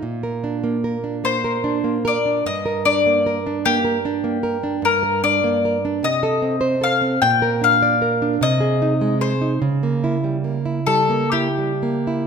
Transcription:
0.02 A#2
0.23 A#4
0.44 D4
0.64 A#3
0.84 A#4
1.04 D4
1.24 A#3 C5
1.44 A#4
1.64 D4
1.84 A#3
2.05 A#4 D5
2.26 D4
2.46 G2 D#5
2.66 A#4
2.85 D4 D5
3.06 A#3
3.26 A#4
3.47 D4
3.65 A#3 G4
3.85 A#4
4.05 D4
4.24 A#3
4.43 A#4
4.63 D4
4.82 G2 A#4
5.03 A#4
5.24 D4 D5
5.44 A#3
5.65 A#4
5.85 D4
6.03 C3 D#5
6.23 A4
6.42 C4
6.61 C5
6.81 A4 F5
7.02 C4
7.22 A#2 G5
7.42 A#4
7.61 D4 F5
7.82 D5
8.02 A#4
8.22 D4
8.41 C3 D#5
8.61 G#4
8.82 D#4
9.01 G#3
9.21 G#4 C5
9.42 D#4
9.62 C#3
9.83 A#3
10.04 E4
10.24 G3
10.44 A#3
10.66 E4
10.87 G3 A4
11.09 A#3
11.32 E4 G4
11.58 G3
11.83 A#3
12.07 E4

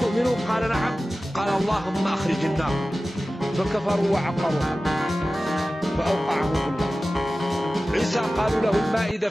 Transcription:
Already playing: G#4
0.00 F3 G#3 C4 F4 G#4 F5, snare, closed hi-hat, high conga, shekere
0.12 snare, closed hi-hat, shekere
0.25 C#3 F5, closed hi-hat, shekere
0.37 C3, snare, closed hi-hat, high conga
0.49 F3 G#3 C4 F4 G#4 C#5, closed hi-hat, high conga, shekere
0.62 C#3, kick, shekere
0.73 C#3 D#3 F3 G3 A#3 C#4 F4 G4, kick, closed hi-hat, low conga, shekere
0.97 C3 F3 A#3 C#4 G4, closed hi-hat, high conga, shekere
1.10 snare, closed hi-hat, shekere
1.22 C#3, closed hi-hat, shekere
1.35 C3 G3 C#4 F4
1.46 D#3 F3 A#3 C#4 G4, open hi-hat, low conga, shekere
1.58 C#3, snare, closed hi-hat, high conga, low conga, shekere
1.70 D#3, kick, closed hi-hat, high conga, shekere
1.83 D#3
1.94 F3 G3 A#3 C#4 D#4 G4, snare, closed hi-hat, high conga, shekere
2.07 shekere
2.19 C#3, closed hi-hat, shekere
2.32 C3, snare, high conga
2.42 F3 G3 A#3 C#4 D#4 G4, closed hi-hat, shekere
2.55 C#3 A#3 C#4, muted clean electric guitar stroke, kick, closed hi-hat, shekere
2.66 C#3 F3 G#3 C4 D#4 G#4, kick, snare, low conga, shekere
2.80 high conga
2.91 C3 F3 G#3 C4 G#4, snare, high conga, shekere
3.04 snare, shekere
3.15 C#3, snare, shekere
3.27 C3 F3 C4 F4
3.40 C#3 F3 G#3 G#4, snare, low conga, shekere
3.53 C#3, snare, high conga, shekere
3.64 C#3 D#3, kick, snare, shekere
3.77 C#3
3.87 F3 G#3 C4 F4 G#4, snare, high conga, shekere
4.01 snare, high conga, shekere
4.08 high conga
4.13 C#3, snare, low conga, shekere
4.24 C3, low conga
4.33 low conga
4.37 F3 G#3 A#3 C4 D#4 F4 G#4, snare, shekere
4.49 C#3 G#3 C4 G#4, snare, low conga, shekere
4.57 closed hi-hat, low conga
4.61 D#3 F3 A#3 C#4 G4, kick, shekere
4.73 D#3 G3 C#4 F4
4.85 C#3 D#3 F3 A#3 C#4 G4, kick, snare, closed hi-hat, shekere
4.97 C#4 F4, closed hi-hat
5.08 D#3 F3, closed hi-hat, shekere
5.21 D#3 G3 C#4 F4, kick
5.33 F3 A#3 C#4 D#4 G4, open hi-hat, shekere
5.46 D#3 F3, snare, closed hi-hat
5.57 closed hi-hat, shekere
5.69 D#3
5.81 F3 G3 A#3 C#4 D#4, snare, closed hi-hat, shekere
5.95 kick
6.05 C#3 F3, closed hi-hat, shekere
6.18 D#3
6.30 F3 G3 G#3 A#3 C4 C#4 D#4 G4, closed hi-hat, shekere
6.42 C#3, kick, snare, closed hi-hat
6.54 C#3 F3 G#3 C4 G#4, kick, closed hi-hat, shekere
6.66 D#3
6.78 C#3 F3 G#3 C4 G#4, kick, snare, closed hi-hat, shekere
6.90 F3 A#3 C4 C#4 D#4, snare, closed hi-hat
7.02 F3 C#4 F4, closed hi-hat, shekere
7.15 C#3 D#3, kick
7.27 F3 G#3 C4 G#4, open hi-hat, shekere
7.39 C#3 F3, snare
7.50 F3 C4 D#4, closed hi-hat, shekere
7.64 D#3
7.74 F3 G#3 C4 G#4, muted clean electric guitar stroke, snare, closed hi-hat, shekere
7.87 G#2, kick, snare, closed hi-hat
7.98 F3 C4 D#4, closed hi-hat, shekere
8.11 C3 D#3 G3
8.23 F3 G#3 A#3 C4 G#4, snare, closed hi-hat, shekere
8.35 C#3, kick, snare, closed hi-hat
8.47 D#3 F3 A#3 C#4 G4, kick, closed hi-hat, shekere
8.60 D#3 G3 C#4 F4, snare
8.72 C#3 D#3 F3 A#3 C#4 G4, kick, snare, closed hi-hat, shekere
8.84 closed hi-hat
8.95 D#3 F3, closed hi-hat, shekere

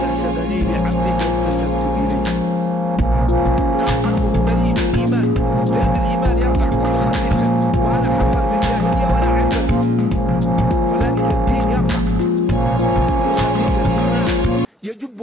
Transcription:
Already playing: A#1 F3 A#3 C#4 F4 C#5
0.01 C#4, shaker
0.17 F3 A#3 F4 G#4, shaker
0.32 shaker
0.48 G#3, shaker
0.60 A#1 F3 A#3 C#4, shaker
0.78 F3, shaker
0.89 F3 A#3 C#4, shaker
1.08 shaker
1.20 F4, clap, shaker
1.50 C#4, shaker
1.65 F3 A#3 G#4, shaker
1.69 C#4
1.80 shaker
1.96 G#3, shaker
2.10 shaker
2.26 F3, clap, shaker
2.97 A#1 F3 A#3 C#4, kick, shaker
3.15 darbuka dum
3.26 F3 A#3 C#4 F4, shaker
3.45 A#1, darbuka dum, shaker
3.58 C#4, kick, shaker
3.74 G#4, darbuka ka
3.88 A#1, clap, shaker
4.03 F3 G#3 A#3 C#4, darbuka ka, darbuka tek, shaker
4.17 kick, shaker
4.34 A#1 F3, shaker
4.47 A#3, darbuka ka, darbuka tek, shaker
4.65 shaker
4.77 F4, kick, clap, shaker
4.92 A#2 F3 A#3 F4, shaker
5.06 C#4, shaker
5.23 G#4, darbuka tek, shaker
5.35 A#1 F3 A#3 C#4, kick, shaker
5.52 G#3, darbuka dum
5.64 F3 A#3, shaker
5.68 C#4
5.82 A#1 F3, darbuka dum, shaker
5.95 kick, shaker
6.12 darbuka ka, shaker
6.25 A#1 F4, shaker
6.40 F3 A#3 C#4, darbuka ka, darbuka tek, shaker
6.55 C#4, kick, shaker
6.72 A#1 G#4, shaker
6.85 darbuka tek, shaker
7.01 G#3, darbuka ka, darbuka dum, shaker
7.14 kick, clap, darbuka tek, shaker
7.31 A#2 F3, darbuka ka, darbuka tek, shaker
7.44 A#3, darbuka tek, shaker
7.61 shaker
7.72 A#1 F3 A#3 C#4 F4, kick, shaker
7.91 darbuka dum
8.01 F3 A#3 C#4, shaker
8.19 A#1 G#4, darbuka dum, shaker
8.33 kick, shaker
8.49 G#3, darbuka ka
8.63 A#1, clap, shaker
8.78 F3 A#3 C#4, darbuka ka, darbuka tek, shaker
8.93 kick, shaker
9.09 A#1, shaker
9.22 F4, darbuka ka, darbuka tek, shaker
9.40 shaker
9.52 C#4, kick, clap, shaker
9.68 A#2 F3 A#3 F4 G#4, shaker
9.82 shaker
9.98 G#3, darbuka tek, shaker
10.10 A#1 F3 A#3 C#4, kick, shaker
10.28 F3, darbuka dum
10.39 F3 A#3, shaker
10.43 C#4
10.58 A#1, darbuka dum, shaker
10.71 F4, kick, shaker
10.87 darbuka ka, shaker
11.00 A#1 C#4, shaker
11.17 F3 A#3 C#4 G#4, darbuka ka, darbuka tek, shaker
11.30 kick, shaker
11.47 A#1 G#3, shaker
11.60 darbuka tek, shaker
11.76 F3 A#3 C#4, darbuka ka, darbuka dum, shaker
11.89 A#3, kick, clap, darbuka tek, shaker
12.07 G#1, darbuka ka, darbuka tek, shaker
12.19 F4, darbuka tek, shaker
12.37 shaker
12.48 A#1 F3 A#3 C#4 F4 C#5, kick, shaker
12.66 darbuka dum
12.77 F3 A#3 C#4 F4, shaker
12.95 A#1, darbuka dum, shaker
13.08 C#4, kick, shaker
13.25 G#4, darbuka ka
13.38 A#1, clap, shaker
13.53 F3 G#3 A#3 C#4, darbuka ka, darbuka tek, shaker
13.68 kick, shaker
13.84 A#1 F3, shaker
13.98 A#3, darbuka ka, darbuka tek, shaker
14.15 shaker
14.27 F4, kick, clap, shaker
14.43 A#2 F3 A#3 F4, shaker
14.57 C#4, shaker

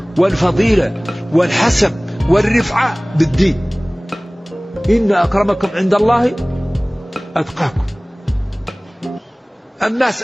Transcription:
Already playing: A#1 A#2 F3 C#4 G#4 C5 D#5
0.16 closed hi-hat
0.28 A#1 A#2 F3 C#4 G#4 C5 D#5, closed hi-hat
0.53 A#2 F3 C#4 G#4 C5 F5
0.67 kick, closed hi-hat
0.96 cross-stick
1.05 cross-stick, closed hi-hat
1.42 A#2 F3 C#4 G#4 C5, closed hi-hat
1.47 D5
1.53 D#5
1.69 C#2, kick
1.81 closed hi-hat
2.20 C2 C#4 A#4, kick, closed hi-hat
2.44 C4 G#4, closed hi-hat
2.59 cross-stick, closed hi-hat
2.83 G3 D#4
2.96 closed hi-hat
3.22 F#1
3.32 F1 F3 C4 G4 G#4 D#5, kick, closed hi-hat
3.71 closed hi-hat
4.09 cross-stick, closed hi-hat
4.46 closed hi-hat
4.51 A#4
4.74 G1 C5
4.84 kick, closed hi-hat
5.24 G#1, kick, closed hi-hat
5.49 C#5, closed hi-hat
5.63 D#5, cross-stick, closed hi-hat
5.98 F1 F3 C4 G4 G#4 A#4, closed hi-hat
6.24 A#4, closed hi-hat
6.37 F1 F3 C4 G4 G#4 D#5, closed hi-hat
6.75 kick, closed hi-hat
7.13 cross-stick, closed hi-hat
7.50 closed hi-hat
7.76 G#1, kick
7.88 closed hi-hat
8.28 G1, kick, closed hi-hat
8.53 closed hi-hat
8.67 cross-stick, closed hi-hat
9.02 F3 C4 G4 G#4 F5, closed hi-hat

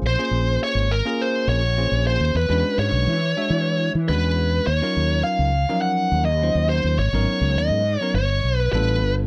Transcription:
0.02 A#1
0.07 C5
0.19 A#3 C#4 F4 G#4 C5
0.31 A#1
0.64 C#5
0.75 G#1
0.91 A#4
1.05 A#3 C#4 F4 G#4 A#4
1.22 C5
1.47 A#1 C#5
1.78 A#3 C#4 F4 G#4 C5
1.91 A#1
2.07 C5
2.20 D#2
2.34 E2 B4
2.49 E2 G#3 C#4 D4 F#4 B4
2.78 G#2 C#5
2.92 B1
3.07 E3
3.37 G#3 D4 F#4 C#5 E5
3.50 E3
3.95 E3
4.08 E2 G#3 C#4 D4 F#4 B4
4.67 D#2 C#5
4.82 F#3 C#4 D#4 F4 A#4
4.96 D#2
5.23 F5
5.39 C#2
5.69 F3 F#3 C#4 D#4 A#4
5.82 F#5
6.11 D#2
6.25 D#5
6.42 F#3 C#4 D#4 F4 C5
6.55 D#2
6.69 C5
6.84 D#2
6.98 G#1 C#5
7.12 G#1 F#3 B3 C#4 D#4 A#4
7.41 C#2
7.55 D#2 D#5
7.70 G#2
8.00 F#3 B3 C#4 D#4 A#4 C#5
8.14 G1 C#5
8.43 B1
8.57 B4
8.72 A1 G3 B3 D4 F4 A4 B4
9.02 G1

